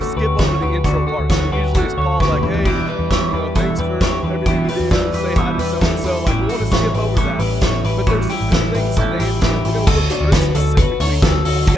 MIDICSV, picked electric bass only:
0, 0, Header, 1, 2, 480
1, 0, Start_track
1, 0, Key_signature, 2, "major"
1, 0, Tempo, 451467
1, 898, Time_signature, 4, 2, 24, 8
1, 12502, End_track
2, 0, Start_track
2, 0, Title_t, "Picked electric bass"
2, 0, Program_c, 0, 34
2, 175, Note_on_c, 0, 38, 90
2, 373, Note_off_c, 0, 38, 0
2, 415, Note_on_c, 0, 38, 78
2, 613, Note_off_c, 0, 38, 0
2, 659, Note_on_c, 0, 38, 85
2, 855, Note_off_c, 0, 38, 0
2, 898, Note_on_c, 0, 38, 83
2, 1095, Note_off_c, 0, 38, 0
2, 1262, Note_on_c, 0, 38, 81
2, 1359, Note_off_c, 0, 38, 0
2, 1376, Note_on_c, 0, 38, 66
2, 1574, Note_off_c, 0, 38, 0
2, 1617, Note_on_c, 0, 38, 85
2, 1914, Note_off_c, 0, 38, 0
2, 2101, Note_on_c, 0, 38, 87
2, 2297, Note_off_c, 0, 38, 0
2, 2340, Note_on_c, 0, 38, 78
2, 2537, Note_off_c, 0, 38, 0
2, 2580, Note_on_c, 0, 40, 79
2, 2974, Note_off_c, 0, 40, 0
2, 3178, Note_on_c, 0, 40, 79
2, 3278, Note_off_c, 0, 40, 0
2, 3300, Note_on_c, 0, 40, 84
2, 3498, Note_off_c, 0, 40, 0
2, 3542, Note_on_c, 0, 40, 82
2, 3837, Note_off_c, 0, 40, 0
2, 4024, Note_on_c, 0, 40, 82
2, 4220, Note_off_c, 0, 40, 0
2, 4264, Note_on_c, 0, 40, 76
2, 4460, Note_off_c, 0, 40, 0
2, 4501, Note_on_c, 0, 40, 79
2, 4699, Note_off_c, 0, 40, 0
2, 4740, Note_on_c, 0, 40, 78
2, 4938, Note_off_c, 0, 40, 0
2, 5100, Note_on_c, 0, 40, 82
2, 5199, Note_off_c, 0, 40, 0
2, 5222, Note_on_c, 0, 40, 90
2, 5419, Note_off_c, 0, 40, 0
2, 5456, Note_on_c, 0, 40, 85
2, 5754, Note_off_c, 0, 40, 0
2, 5936, Note_on_c, 0, 40, 81
2, 6136, Note_off_c, 0, 40, 0
2, 6180, Note_on_c, 0, 40, 83
2, 6378, Note_off_c, 0, 40, 0
2, 6422, Note_on_c, 0, 40, 83
2, 6619, Note_off_c, 0, 40, 0
2, 6662, Note_on_c, 0, 33, 95
2, 6859, Note_off_c, 0, 33, 0
2, 7019, Note_on_c, 0, 33, 85
2, 7119, Note_off_c, 0, 33, 0
2, 7141, Note_on_c, 0, 33, 89
2, 7339, Note_off_c, 0, 33, 0
2, 7378, Note_on_c, 0, 33, 80
2, 7675, Note_off_c, 0, 33, 0
2, 7860, Note_on_c, 0, 33, 89
2, 8058, Note_off_c, 0, 33, 0
2, 8098, Note_on_c, 0, 33, 90
2, 8297, Note_off_c, 0, 33, 0
2, 8335, Note_on_c, 0, 33, 91
2, 8535, Note_off_c, 0, 33, 0
2, 8578, Note_on_c, 0, 33, 91
2, 8777, Note_off_c, 0, 33, 0
2, 8937, Note_on_c, 0, 33, 85
2, 9038, Note_off_c, 0, 33, 0
2, 9058, Note_on_c, 0, 33, 80
2, 9257, Note_off_c, 0, 33, 0
2, 9298, Note_on_c, 0, 33, 78
2, 9595, Note_off_c, 0, 33, 0
2, 9777, Note_on_c, 0, 33, 85
2, 9976, Note_off_c, 0, 33, 0
2, 10013, Note_on_c, 0, 33, 77
2, 10213, Note_off_c, 0, 33, 0
2, 10252, Note_on_c, 0, 33, 91
2, 10452, Note_off_c, 0, 33, 0
2, 10496, Note_on_c, 0, 38, 92
2, 10694, Note_off_c, 0, 38, 0
2, 10853, Note_on_c, 0, 38, 110
2, 10954, Note_off_c, 0, 38, 0
2, 10976, Note_on_c, 0, 38, 108
2, 11173, Note_off_c, 0, 38, 0
2, 11215, Note_on_c, 0, 38, 93
2, 11510, Note_off_c, 0, 38, 0
2, 11694, Note_on_c, 0, 38, 100
2, 11891, Note_off_c, 0, 38, 0
2, 11934, Note_on_c, 0, 38, 91
2, 12131, Note_off_c, 0, 38, 0
2, 12177, Note_on_c, 0, 38, 101
2, 12372, Note_off_c, 0, 38, 0
2, 12414, Note_on_c, 0, 38, 103
2, 12502, Note_off_c, 0, 38, 0
2, 12502, End_track
0, 0, End_of_file